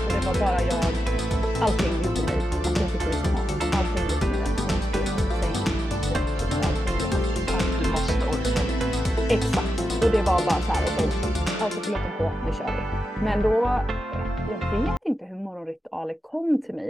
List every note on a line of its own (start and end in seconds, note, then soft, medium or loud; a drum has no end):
0.00 0.25 A3 medium
0.00 2.24 C4 medium
0.00 0.25 A4 medium
0.00 4.17 A4 medium
0.00 0.32 F5 medium
0.00 0.32 C6 medium
0.10 0.20 F1 loud
0.10 0.31 A3 medium
0.10 0.31 C4 medium
0.10 0.20 F4 medium
0.10 0.31 F4 medium
0.10 0.31 C5 loud
0.10 closed hi-hat medium
0.22 0.32 F1 medium
0.22 0.32 C4 loud
0.22 closed hi-hat medium
0.22 tambourine medium
0.34 0.44 A1 loud
0.34 1.04 A3 medium
0.34 0.62 B3 medium
0.34 1.04 C4 medium
0.34 1.04 E4 medium
0.34 0.40 A4 loud
0.34 0.62 B4 loud
0.34 1.04 B4 medium
0.34 2.26 E5 medium
0.34 2.26 B5 medium
0.34 kick loud
0.34 closed hi-hat medium
0.34 tambourine soft
0.46 0.52 E4 medium
0.46 tambourine soft
0.58 0.68 A1 loud
0.58 0.64 C4 medium
0.58 closed hi-hat medium
0.70 0.80 A1 medium
0.70 0.76 B3 loud
0.70 0.98 B3 medium
0.70 0.98 B4 medium
0.70 closed hi-hat medium
0.70 tambourine medium
0.82 0.93 A1 loud
0.82 0.92 A4 medium
0.82 kick loud
0.82 snare loud
0.82 clap loud
0.82 closed hi-hat medium
0.82 tambourine soft
0.95 1.06 E4 medium
0.95 closed hi-hat soft
0.95 tambourine soft
1.06 1.17 A1 medium
1.06 2.25 A3 medium
1.06 1.35 B3 medium
1.06 1.16 C4 medium
1.06 2.25 C4 medium
1.06 2.25 E4 medium
1.06 2.25 B4 loud
1.06 1.35 B4 medium
1.06 closed hi-hat medium
1.19 1.29 A1 medium
1.19 1.28 B3 loud
1.19 closed hi-hat medium
1.19 tambourine medium
1.31 1.41 A1 loud
1.31 1.37 A4 loud
1.31 kick loud
1.31 closed hi-hat medium
1.31 tambourine soft
1.43 1.71 A3 medium
1.43 1.49 E4 medium
1.43 1.71 A4 loud
1.43 tambourine soft
1.55 1.65 A1 loud
1.55 1.61 C4 medium
1.55 closed hi-hat medium
1.67 1.77 A1 medium
1.67 1.73 B3 loud
1.67 closed hi-hat medium
1.67 tambourine medium
1.79 1.89 A1 loud
1.79 1.98 G3 medium
1.79 1.98 G4 medium
1.79 1.89 A4 medium
1.79 kick loud
1.79 snare loud
1.79 clap loud
1.79 closed hi-hat medium
1.79 tambourine soft
1.91 2.03 E4 medium
1.91 tambourine soft
2.03 2.14 A1 loud
2.03 2.22 F3 medium
2.03 2.13 C4 medium
2.03 2.22 F4 medium
2.03 closed hi-hat medium
2.15 2.26 A1 medium
2.15 2.25 B3 loud
2.15 closed hi-hat medium
2.15 tambourine medium
2.27 2.38 D2 loud
2.27 2.98 F3 loud
2.27 2.56 F3 medium
2.27 2.97 A3 loud
2.27 2.97 D4 medium
2.27 2.56 F4 medium
2.27 2.97 A4 loud
2.27 2.33 D5 loud
2.27 6.11 D5 medium
2.27 4.20 F5 medium
2.27 4.20 D6 medium
2.27 kick loud
2.27 closed hi-hat medium
2.27 tambourine soft
2.40 2.46 A4 medium
2.40 tambourine soft
2.52 2.62 D2 loud
2.52 2.58 F4 medium
2.52 closed hi-hat medium
2.64 2.74 D2 medium
2.64 2.83 F3 medium
2.64 2.70 D4 loud
2.64 2.83 F4 medium
2.64 closed hi-hat medium
2.64 tambourine medium
2.76 2.86 D2 loud
2.76 2.86 D5 medium
2.76 kick loud
2.76 snare loud
2.76 clap loud
2.76 closed hi-hat medium
2.76 tambourine soft
2.88 3.00 A4 medium
2.88 closed hi-hat soft
2.88 tambourine soft
3.00 3.10 D2 loud
3.00 3.58 F3 medium
3.00 3.58 A3 medium
3.00 3.58 D4 medium
3.00 3.10 F4 medium
3.00 3.58 A4 medium
3.00 closed hi-hat medium
3.12 3.22 D2 medium
3.12 3.22 D4 loud
3.12 closed hi-hat soft
3.12 tambourine medium
3.24 3.35 D2 loud
3.24 3.52 G3 medium
3.24 3.52 G4 loud
3.24 3.30 D5 loud
3.24 kick loud
3.24 closed hi-hat medium
3.24 tambourine soft
3.37 3.42 A4 medium
3.37 tambourine soft
3.49 3.59 D2 medium
3.49 3.60 A4 loud
3.49 closed hi-hat medium
3.60 3.71 D2 medium
3.60 4.12 F3 medium
3.60 3.94 F3 medium
3.60 3.94 A3 medium
3.60 3.94 D4 medium
3.60 4.12 F4 medium
3.60 3.94 A4 medium
3.60 3.72 A#5 loud
3.60 closed hi-hat medium
3.60 tambourine medium
3.73 3.83 D2 loud
3.73 3.83 D4 loud
3.73 kick loud
3.73 snare loud
3.73 clap loud
3.73 closed hi-hat medium
3.73 tambourine soft
3.85 3.95 A5 medium
3.85 tambourine soft
3.97 4.07 D1 loud
3.97 4.18 F3 medium
3.97 4.18 A3 medium
3.97 4.18 D4 medium
3.97 4.09 D4 medium
3.97 4.18 A4 loud
3.97 closed hi-hat medium
4.09 4.19 D2 medium
4.09 4.19 A4 loud
4.09 closed hi-hat medium
4.09 tambourine medium
4.21 4.31 G1 loud
4.21 4.49 G3 medium
4.21 4.91 A3 medium
4.21 4.91 D4 medium
4.21 4.49 G4 medium
4.21 4.91 G4 medium
4.21 4.27 A4 loud
4.21 8.05 A4 medium
4.21 4.91 B4 medium
4.21 6.13 G5 medium
4.21 6.13 B5 medium
4.21 kick loud
4.21 closed hi-hat medium
4.21 tambourine soft
4.33 4.39 G4 medium
4.33 tambourine soft
4.45 4.56 G1 loud
4.45 4.51 D4 medium
4.45 closed hi-hat medium
4.57 4.68 G1 medium
4.57 4.86 G3 medium
4.57 4.63 B3 loud
4.57 4.86 G4 medium
4.57 closed hi-hat medium
4.57 tambourine medium
4.70 4.80 G1 loud
4.70 4.79 A4 medium
4.70 kick loud
4.70 snare loud
4.70 clap loud
4.70 closed hi-hat medium
4.70 tambourine soft
4.82 4.93 G4 medium
4.82 closed hi-hat soft
4.82 tambourine soft
4.93 5.04 G1 loud
4.93 5.22 G3 medium
4.93 6.12 A3 medium
4.93 5.04 D4 medium
4.93 6.12 D4 medium
4.93 6.12 G4 medium
4.93 5.22 G4 medium
4.93 6.12 B4 loud
4.93 closed hi-hat medium
5.06 5.16 G1 medium
5.06 5.16 B3 loud
5.06 closed hi-hat medium
5.06 tambourine medium
5.18 5.28 G1 loud
5.18 5.24 A4 loud
5.18 kick loud
5.18 closed hi-hat medium
5.18 tambourine soft
5.30 5.58 F3 medium
5.30 5.58 F4 loud
5.30 5.36 G4 medium
5.30 tambourine soft
5.42 5.52 G1 loud
5.42 5.48 D4 medium
5.42 closed hi-hat medium
5.54 5.64 G1 medium
5.54 5.60 B3 loud
5.54 closed hi-hat medium
5.54 tambourine medium
5.66 5.77 G1 loud
5.66 5.85 E3 medium
5.66 5.85 E4 medium
5.66 5.76 A4 medium
5.66 kick loud
5.66 snare loud
5.66 clap loud
5.66 closed hi-hat medium
5.66 tambourine medium
5.78 5.90 G4 medium
5.78 tambourine soft
5.91 6.01 G1 loud
5.91 6.09 D3 medium
5.91 6.00 D4 medium
5.91 6.09 D4 medium
5.91 closed hi-hat medium
6.03 6.13 G1 medium
6.03 6.12 B3 loud
6.03 closed hi-hat medium
6.03 tambourine medium
6.15 6.25 F1 loud
6.15 6.43 D3 medium
6.15 6.85 A3 medium
6.15 6.85 C4 medium
6.15 9.98 C4 medium
6.15 6.43 D4 medium
6.15 6.85 F4 medium
6.15 6.21 C5 loud
6.15 6.85 C5 medium
6.15 8.07 F5 medium
6.15 8.07 C6 medium
6.15 kick loud
6.15 closed hi-hat medium
6.15 tambourine soft
6.27 6.33 A4 medium
6.27 tambourine soft
6.39 6.49 F1 medium
6.39 6.45 F4 medium
6.39 closed hi-hat medium
6.51 6.61 F1 medium
6.51 6.70 D3 medium
6.51 6.57 C4 loud
6.51 6.70 D4 medium
6.51 closed hi-hat medium
6.51 tambourine medium
6.63 6.73 F1 loud
6.63 6.73 C5 medium
6.63 kick loud
6.63 snare loud
6.63 clap loud
6.63 closed hi-hat medium
6.63 tambourine medium
6.75 6.87 A4 medium
6.75 closed hi-hat soft
6.75 tambourine soft
6.87 6.98 F1 loud
6.87 7.46 A3 medium
6.87 7.46 C4 medium
6.87 6.97 F4 medium
6.87 7.46 F4 medium
6.87 7.46 C5 medium
6.87 closed hi-hat medium
7.00 7.10 F1 medium
7.00 7.09 C4 loud
7.00 closed hi-hat medium
7.00 tambourine medium
7.12 7.22 F1 loud
7.12 7.40 G3 medium
7.12 7.40 G4 loud
7.12 7.18 C5 loud
7.12 kick loud
7.12 closed hi-hat medium
7.12 tambourine medium
7.24 7.30 A4 medium
7.24 tambourine soft
7.36 7.46 F1 loud
7.36 7.42 F4 medium
7.36 closed hi-hat medium
7.48 7.58 F1 medium
7.48 7.99 A3 medium
7.48 7.81 A3 medium
7.48 7.54 C4 loud
7.48 7.81 C4 medium
7.48 7.81 F4 medium
7.48 7.99 A4 medium
7.48 7.81 C5 medium
7.48 closed hi-hat medium
7.48 tambourine medium
7.60 7.70 F1 loud
7.60 7.70 C5 medium
7.60 kick loud
7.60 snare loud
7.60 clap loud
7.60 closed hi-hat medium
7.60 tambourine medium
7.72 7.84 A4 medium
7.72 tambourine soft
7.84 7.94 F1 loud
7.84 8.06 A3 medium
7.84 8.06 C4 medium
7.84 7.94 F4 medium
7.84 8.06 F4 medium
7.84 8.06 C5 loud
7.84 closed hi-hat medium
7.96 8.06 F1 medium
7.96 8.06 C4 loud
7.96 closed hi-hat medium
7.96 tambourine medium
8.08 8.18 A1 loud
8.08 8.78 A3 medium
8.08 8.36 B3 medium
8.08 8.78 C4 medium
8.08 8.78 E4 medium
8.08 8.14 A4 loud
8.08 10.00 A4 medium
8.08 8.36 B4 loud
8.08 8.78 B4 medium
8.08 10.00 E5 medium
8.08 10.00 B5 medium
8.08 kick loud
8.08 closed hi-hat medium
8.08 tambourine medium
8.20 8.26 E4 medium
8.20 tambourine soft
8.33 8.43 A1 loud
8.33 8.38 C4 medium
8.33 closed hi-hat medium
8.45 8.55 A1 medium
8.45 8.51 B3 loud
8.45 8.73 B3 medium
8.45 8.73 B4 loud
8.45 closed hi-hat medium
8.45 tambourine medium
8.57 8.67 A1 loud
8.57 8.67 A4 medium
8.57 kick loud
8.57 snare loud
8.57 clap loud
8.57 closed hi-hat medium
8.57 tambourine medium
8.69 8.80 E4 medium
8.69 closed hi-hat soft
8.69 tambourine soft
8.81 8.91 A1 loud
8.81 9.99 A3 medium
8.81 9.09 B3 medium
8.81 8.91 C4 medium
8.81 9.99 C4 medium
8.81 9.99 E4 medium
8.81 9.99 B4 medium
8.81 9.09 B4 loud
8.81 closed hi-hat medium
8.93 9.03 A1 medium
8.93 9.03 B3 loud
8.93 closed hi-hat medium
8.93 tambourine medium
9.05 9.15 A1 loud
9.05 9.11 A4 loud
9.05 kick loud
9.05 closed hi-hat medium
9.05 tambourine medium
9.17 9.45 A3 medium
9.17 9.23 E4 medium
9.17 9.45 A4 loud
9.17 tambourine soft
9.29 9.39 A1 medium
9.29 9.35 C4 medium
9.29 closed hi-hat medium
9.41 9.52 A1 medium
9.41 9.47 B3 loud
9.41 closed hi-hat medium
9.41 tambourine medium
9.54 9.64 A1 loud
9.54 9.72 G3 medium
9.54 9.72 G4 medium
9.54 9.63 A4 medium
9.54 kick loud
9.54 snare loud
9.54 clap loud
9.54 closed hi-hat medium
9.54 tambourine medium
9.66 9.77 E4 medium
9.66 tambourine soft
9.78 9.88 A1 loud
9.78 9.96 F3 medium
9.78 9.88 C4 medium
9.78 9.96 F4 medium
9.78 closed hi-hat medium
9.90 10.00 A1 medium
9.90 10.00 B3 loud
9.90 closed hi-hat medium
9.90 tambourine medium
10.02 10.12 D2 loud
10.02 10.72 F3 loud
10.02 10.30 F3 medium
10.02 10.72 A3 medium
10.02 10.72 D4 medium
10.02 10.30 F4 loud
10.02 11.94 A4 medium
10.02 10.72 A4 loud
10.02 10.08 D5 loud
10.02 11.94 D5 medium
10.02 11.94 F5 medium
10.02 11.94 D6 medium
10.02 kick loud
10.02 closed hi-hat medium
10.02 tambourine medium
10.14 10.20 A4 medium
10.14 tambourine soft
10.26 10.36 D2 medium
10.26 10.32 F4 medium
10.26 closed hi-hat medium
10.38 10.48 D2 medium
10.38 10.57 F3 medium
10.38 10.44 D4 loud
10.38 10.57 F4 medium
10.38 closed hi-hat medium
10.38 tambourine medium
10.50 10.60 D2 loud
10.50 10.60 D5 medium
10.50 kick loud
10.50 snare loud
10.50 clap loud
10.50 closed hi-hat medium
10.50 tambourine medium
10.63 10.74 A4 medium
10.63 closed hi-hat soft
10.63 tambourine soft
10.74 10.85 D2 medium
10.74 11.33 F3 medium
10.74 11.33 A3 medium
10.74 11.33 D4 medium
10.74 10.84 F4 medium
10.74 11.33 A4 medium
10.74 closed hi-hat medium
10.87 10.97 D2 medium
10.87 10.96 D4 loud
10.87 closed hi-hat medium
10.87 tambourine medium
10.99 11.09 D2 loud
10.99 11.27 G3 medium
10.99 11.27 G4 medium
10.99 11.05 D5 loud
10.99 kick loud
10.99 closed hi-hat medium
10.99 tambourine medium
11.11 11.17 A4 medium
11.11 snare soft
11.11 closed hi-hat soft
11.11 tambourine soft
11.23 11.33 D2 medium
11.23 11.29 F4 medium
11.23 kick medium
11.23 closed hi-hat medium
11.35 11.45 D2 medium
11.35 11.86 F3 medium
11.35 11.41 D4 loud
11.35 11.86 F4 medium
11.35 closed hi-hat medium
11.35 tambourine medium
11.47 11.57 D5 medium
11.47 snare loud
11.47 clap loud
11.47 closed hi-hat medium
11.47 tambourine medium
11.59 11.71 A4 medium
11.59 closed hi-hat soft
11.59 tambourine soft
11.71 11.81 F4 medium
11.71 closed hi-hat medium
11.83 11.93 D4 loud
11.83 closed hi-hat medium
11.83 tambourine medium
11.95 12.06 G1 loud
11.95 12.65 G3 medium
11.95 12.65 B3 medium
11.95 12.65 D4 medium
11.95 14.97 A4 medium
11.95 12.65 A4 medium
11.95 13.87 D5 medium
11.95 13.87 G5 medium
11.95 13.87 B5 medium
11.95 closed hi-hat medium
11.95 crash medium
12.08 closed hi-hat soft
12.20 12.30 G1 medium
12.20 closed hi-hat medium
12.32 12.42 G1 medium
12.32 closed hi-hat medium
12.44 12.54 G1 loud
12.44 closed hi-hat medium
12.56 closed hi-hat soft
12.68 12.78 G1 medium
12.68 13.86 G3 medium
12.68 13.86 B3 medium
12.68 13.86 D4 medium
12.68 13.86 A4 medium
12.68 closed hi-hat medium
12.80 12.90 G1 medium
12.80 closed hi-hat medium
12.92 13.02 G1 loud
12.92 closed hi-hat medium
13.04 closed hi-hat soft
13.16 13.26 G1 medium
13.16 closed hi-hat medium
13.28 13.39 G1 medium
13.28 closed hi-hat soft
13.40 13.51 G1 loud
13.40 closed hi-hat medium
13.65 13.75 G1 medium
13.65 closed hi-hat medium
13.77 13.87 G1 medium
13.77 closed hi-hat medium
13.89 13.99 F1 loud
13.89 14.59 A3 medium
13.89 14.97 C4 medium
13.89 14.59 C4 medium
13.89 14.59 F4 medium
13.89 14.59 C5 medium
13.89 14.97 F5 medium
13.89 14.97 C6 medium
13.89 closed hi-hat medium
14.01 closed hi-hat soft
14.13 14.23 F1 medium
14.13 closed hi-hat medium
14.25 14.35 F1 medium
14.25 closed hi-hat soft
14.37 14.47 F1 loud
14.37 closed hi-hat medium
14.50 closed hi-hat soft
14.61 14.72 F1 medium
14.61 14.97 A3 medium
14.61 14.97 C4 medium
14.61 14.97 F4 medium
14.61 14.97 C5 medium
14.61 closed hi-hat medium
14.74 14.84 F1 medium
14.74 closed hi-hat soft
14.86 14.96 F1 loud
14.86 closed hi-hat medium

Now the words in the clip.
Och det var bara jag, allt hängde ju på mig. Att hon fick i sig Mm. mat. Allt hängde på mig att hon skulle komma i säng i rätt tid. Allt hängde, Mm. alltså, allt Du hängde på måste orka liksom. Exakt. Och det var bara så här, okej, autopiloten på, nu Mm. kör vi. Men då, eh, jag vet inte hur morgonritualer kom till mig.